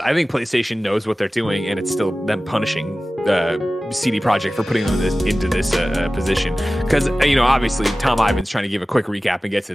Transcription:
1.44 synth keys D#3 C#4, nylon-string guitar G#4, soft synth lead A#4
1.51 synth keys F#4
1.79 nylon-string guitar F#4
1.90 nylon-string guitar F#4, soft synth lead C#5
2.12 nylon-string guitar G#4
2.33 nylon-string guitar A#4
2.54 nylon-string guitar C#5
2.75 soft synth lead B4
2.96 soft synth lead A#4
3.18 nylon-string guitar G#4, soft synth lead A#4
3.50 nylon-string guitar F#4
3.60 nylon-string guitar F#4, soft synth lead C#5
3.81 nylon-string guitar G#4
4.03 nylon-string guitar A#4, reverse cymbal
4.24 nylon-string guitar C#5
4.46 soft synth lead B4
4.67 soft synth lead A#4
4.85 808-style bass D#1, synth keys D#3 A#3, nylon-string guitar G#3, soft synth lead A#4, analog synth pad F#5 A#5 C#6 D#6, closed hi-hat, crash
4.89 synth keys C#4 F#4
5.20 808-style bass D#1, nylon-string guitar F#3, closed hi-hat
5.30 nylon-string guitar F#3, soft synth lead C#5, closed hi-hat
5.41 808-style bass D#2
5.52 808-style bass D#1, nylon-string guitar G#3, cross-stick, closed hi-hat
5.62 808-style bass D#1
5.73 nylon-string guitar A#3, snare, clap
5.94 nylon-string guitar C#4, closed hi-hat
6.16 808-style bass D#2, soft synth lead B4
6.26 808-style bass D#1, closed hi-hat
6.37 808-style bass D#1, soft synth lead A#4, cross-stick, closed hi-hat
6.58 808-style bass D#2, nylon-string guitar G#3, soft synth lead A#4, closed hi-hat
6.79 808-style bass D#1
6.90 808-style bass D#1, nylon-string guitar F#3, closed hi-hat
7.00 nylon-string guitar F#3, soft synth lead C#5, closed hi-hat
7.22 nylon-string guitar G#3, cross-stick, closed hi-hat
7.33 808-style bass D#1
7.43 nylon-string guitar A#3
7.65 nylon-string guitar C#4
7.85 soft synth lead B4, snare, clap, closed hi-hat
8.07 808-style bass C#1, soft synth lead A#4, cross-stick
8.18 closed hi-hat
8.25 808-style bass B1, synth keys D#3 A#3, nylon-string guitar G#3, analog synth pad F#5, closed hi-hat
8.29 synth keys B3 F#4

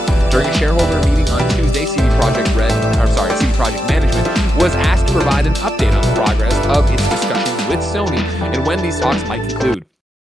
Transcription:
Already playing: ambient pad B3 A5, string machine D5 E6
0.07 analog synth bass E1, grand piano E3 G4 B4 D5 E5, ambient pad D4, kick, closed hi-hat, tambourine
0.14 ambient pad G4
0.20 closed hi-hat
0.31 analog synth bass G1, open hi-hat, tambourine
0.44 grand piano E3 G4 B4 D5 E5, closed hi-hat
0.54 kick, snare, closed hi-hat, tambourine
0.68 closed hi-hat
0.79 analog synth bass E1, grand piano E3 G4 B4 D5 E5, open hi-hat, tambourine
0.83 ambient pad B5
0.92 analog synth bass E1, closed hi-hat
1.03 kick, closed hi-hat, tambourine
1.16 snare, closed hi-hat
1.27 analog synth bass D1, open hi-hat, tambourine
1.39 analog synth bass B1, grand piano E3 G4 B4 D5 E5, snare, closed hi-hat
1.50 kick, snare, closed hi-hat, tambourine
1.63 closed hi-hat
1.74 ambient pad C4, snare, open hi-hat, tambourine
1.87 closed hi-hat
1.98 analog synth bass A1, grand piano A3 G4 A4 C5 E5, kick, closed hi-hat, tambourine
2.06 ambient pad A5
2.10 snare, closed hi-hat
2.22 analog synth bass C2, open hi-hat, tambourine
2.35 grand piano A3 G4 A4 C5 E5, closed hi-hat
2.45 kick, snare, closed hi-hat, tambourine
2.59 closed hi-hat
2.69 analog synth bass A1, grand piano A3 G4 A4 C5 E5, open hi-hat, tambourine
2.82 analog synth bass A1, closed hi-hat
2.93 kick, closed hi-hat, tambourine
3.06 snare, closed hi-hat
3.17 open hi-hat, tambourine
3.30 grand piano A3 G4 A4 C5 D5, snare, closed hi-hat
3.40 kick, snare, closed hi-hat, open hi-hat
3.53 snare, closed hi-hat
3.64 snare, open hi-hat, tambourine
3.78 closed hi-hat
3.88 analog synth bass F1, grand piano F3 F4 A4 C5 E5, kick, closed hi-hat, tambourine
4.01 closed hi-hat
4.08 ambient pad F4
4.12 analog synth bass A1, open hi-hat, tambourine
4.25 grand piano F3 F4 A4 C5 E5, closed hi-hat
4.36 kick, snare, closed hi-hat, tambourine
4.49 closed hi-hat
4.60 analog synth bass F1, grand piano F3 F4 A4 C5 E5, open hi-hat, tambourine
4.73 analog synth bass F1, closed hi-hat
4.84 kick, closed hi-hat, tambourine
4.96 snare, closed hi-hat
5.08 analog synth bass C2, open hi-hat, tambourine
5.20 analog synth bass C2, grand piano F3 F4 A4 C5 D5, snare, closed hi-hat
5.31 kick, snare, closed hi-hat, tambourine
5.44 closed hi-hat
5.55 ambient pad B3, snare, open hi-hat, tambourine
5.68 closed hi-hat
5.79 analog synth bass G1, grand piano G3 F4 A4 B4 E5, kick, closed hi-hat, tambourine
5.91 snare, closed hi-hat
6.03 analog synth bass B1, open hi-hat, tambourine
6.16 grand piano G3 F4 A4 B4 E5, closed hi-hat
6.26 kick, snare, closed hi-hat, tambourine
6.40 closed hi-hat
6.50 analog synth bass G1, grand piano G3 F4 A4 B4 E5, open hi-hat, tambourine
6.63 analog synth bass G1, closed hi-hat
6.74 kick, closed hi-hat, tambourine
6.87 snare, closed hi-hat
6.98 analog synth bass G1, snare, open hi-hat, tambourine
7.04 snare, tambourine
7.11 grand piano G3 F4 A4 B4 F5, snare, closed hi-hat, tambourine
7.16 snare, tambourine
7.21 snare, closed hi-hat, tambourine
7.35 grand piano G3 F4 A4 B4 F5, snare, closed hi-hat
7.45 snare, open hi-hat, tambourine
7.59 snare, closed hi-hat, tambourine
7.70 analog synth bass E1, grand piano E3 E4 G4 B4 D5, ambient pad D4, string machine A4 A5, cabasa
7.83 ambient pad G4, cabasa
8.06 grand piano E3 E4 G4 B4 D5, cabasa
8.17 snare, cabasa
8.30 cabasa
8.41 grand piano E3 E4 G4 B4 D5, ambient pad E5 B5
8.54 cabasa
8.65 cabasa
8.78 cabasa
9.01 grand piano E3 E4 G4 B4 D5, synth pluck B4, cabasa
9.12 snare, cabasa
9.26 cabasa
9.36 analog synth bass A1
9.49 cabasa
9.60 grand piano A3 E4 G4 A4 C5, cabasa

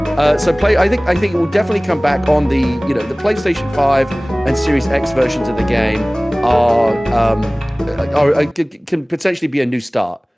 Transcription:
Already playing: upright bass G#1, grand piano D#4 D#5 D#6
0.05 trombone D#4, flute B4, high bongo, high conga, high timbale, claves, maracas
0.23 trombone B3, grand piano G#4 G#5 G#6, flute G#4, high conga, maracas
0.42 high bongo, high conga, high timbale, low timbale, maracas
0.60 upright bass C#2, grand piano B3 B4 B5, high timbale, claves, maracas
0.79 grand piano G#4 G#5 G#6, high bongo, high conga, maracas
0.97 grand piano B3 B4 B5, high bongo, high conga, high timbale
1.16 upright bass F#2, high bongo, low bongo, high conga, high timbale, low timbale, claves, maracas
1.34 grand piano C#4 C#5 C#6, high bongo, maracas
1.52 grand piano F#3 F#4 F#5, high bongo, high conga, high timbale, maracas
1.72 high conga, high timbale, claves, maracas
1.89 grand piano A#3 A#4 A#5, high bongo, high conga, low timbale, maracas
2.08 upright bass C#2, grand piano F#3 F#4 F#5, high bongo, high conga, high timbale, maracas
2.26 high bongo, high conga, low conga, high timbale, claves, maracas
2.45 grand piano A#3 A#4 A#5, high bongo, high conga, low conga
2.63 upright bass D#2, high bongo, low bongo, high conga, high timbale, low timbale, maracas
2.81 grand piano C#4 C#5 C#6, high bongo, high conga, high timbale, maracas
3.00 high bongo, high conga, high timbale, claves, maracas
3.18 grand piano F#4 F#5 F#6, high conga, maracas
3.37 high bongo, high conga, high timbale, low timbale, maracas
3.55 upright bass G#1, grand piano C4 C5 C6, high bongo, high conga, high timbale, claves, maracas
3.73 grand piano F#4 F#5 F#6, high bongo, high conga, maracas
3.92 grand piano C4 C5 C6, high bongo, high conga, high timbale
4.10 upright bass C#2, high bongo, low bongo, high conga, high timbale, low timbale, claves, maracas
4.29 grand piano B3 B4 B5, trombone F#4, flute D#5, high bongo, high conga, maracas
4.47 grand piano E3 E4 E5, trombone G#4, flute E5, high bongo, high conga, high timbale, maracas
4.66 high conga, high timbale, claves, maracas
4.77 trombone D#4, flute B4
4.84 grand piano G#3 G#4 G#5, trombone E4, flute C#5, high bongo, high conga, low timbale, maracas
5.03 upright bass G#1, grand piano E3 E4 E5, high bongo, high conga, high timbale, maracas
5.21 trombone D#4, flute B4, high bongo, high conga, low conga, high timbale, claves, maracas
5.40 grand piano G#3 G#4 G#5, high bongo, high conga
5.58 upright bass B1, trombone C#4, flute G#4, high bongo, low bongo, high conga, high timbale, low timbale, maracas
5.76 grand piano A3 A4 A5, high bongo, high conga, high timbale, maracas
5.92 trombone C#4, flute A4, high bongo, high timbale, claves
5.96 trombone D4, flute B4, maracas
6.14 grand piano D4 D5 D6, trombone E4, flute C#5, high conga, maracas
6.32 trombone F#4, flute D5, high bongo, high conga, high timbale, low timbale, maracas
6.49 upright bass E2, grand piano G#3 G#4 G#5, trombone A4, flute F#5, high bongo, high timbale, claves, maracas
6.68 grand piano D4 D5 D6, trombone G#4, flute E5, high bongo, high conga, maracas
6.87 upright bass B1, grand piano G#3 G#4 G#5, high bongo, high conga, high timbale
7.05 upright bass A1, high bongo, low bongo, high conga, high timbale, low timbale, claves, maracas
7.24 grand piano G#3 G#4 G#5, high bongo, maracas
7.43 grand piano C#3 C#4 C#5, high bongo, high conga, high timbale, maracas
7.61 high conga, high timbale, claves
7.79 grand piano E3 E4 E5, high bongo, high conga, low timbale, maracas
7.97 upright bass E2, grand piano C#3 C#4 C#5, high bongo, high conga, high timbale, maracas
8.16 high bongo, high conga, low conga, high timbale, claves, maracas
8.34 grand piano E3 E4 E5, high bongo, high conga, maracas

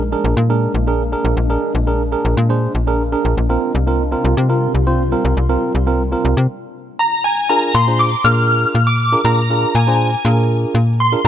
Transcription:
Already playing: fm bass A#1, ambient pad G#3 A#3 D4
0.12 tine electric piano D4 G#4 A#4
0.24 fm bass A#1
0.37 fm bass A#2
0.50 tine electric piano D4 G#4 A#4
0.74 fm bass A#1
0.87 tine electric piano D4 G#4 A#4
1.12 tine electric piano D4 G#4 A#4
1.25 fm bass A#1
1.37 fm bass A#1
1.50 tine electric piano D4 G#4 A#4
1.75 fm bass A#1
1.87 tine electric piano D4 G#4 A#4
2.12 tine electric piano D4 G#4 A#4
2.25 fm bass A#1
2.37 fm bass A#2
2.50 tine electric piano D4 G#4 C5
2.75 fm bass A#1
2.87 tine electric piano D4 G#4 A#4
3.12 tine electric piano D4 G#4 A#4
3.25 fm bass A#1
3.37 fm bass A#1
3.49 ambient pad C3 G3 F4, tine electric piano C4 F4 A#4
3.75 fm bass C2
3.87 tine electric piano C4 F4 A#4
4.12 tine electric piano C4 F4 A#4
4.25 fm bass C2
4.37 fm bass C3
4.49 tine electric piano C4 F4 A#4
4.75 fm bass C2
4.87 tine electric piano C4 F4 C5
5.12 tine electric piano C4 F4 A#4
5.25 fm bass C2
5.37 fm bass C2
5.49 tine electric piano C4 F4 A#4
5.75 fm bass C2
5.87 tine electric piano C4 F4 A#4
6.12 tine electric piano C4 F4 A#4
6.25 fm bass C2
6.37 fm bass C3
6.99 synth bell A#5
7.24 synth bell G#5
7.49 tine electric piano D4 F4 G#4 A#4, synth bell A#5
7.75 fm bass A#2, synth bell C6
7.87 tine electric piano D4 F4 G#4 C5
7.99 synth bell D6
8.24 fm bass A#2, tine electric piano D4 F4 G#4 A#4, synth bell F6
8.75 fm bass A#2
8.87 synth bell D6
9.12 tine electric piano D4 F4 G#4 A#4
9.25 fm bass A#2, tine electric piano D4 F4 G#4 A#4, synth bell A#5
9.50 tine electric piano D4 F4 G#4 A#4
9.75 fm bass A#2, synth bell G#5
9.87 tine electric piano D4 F4 G#4 C5
10.25 fm bass A#2, tine electric piano D4 F4 G#4 A#4
10.75 fm bass A#2
11.00 synth bell C6
11.12 tine electric piano D4 F4 G#4 A#4
11.24 fm bass A#2, tine electric piano D4 F4

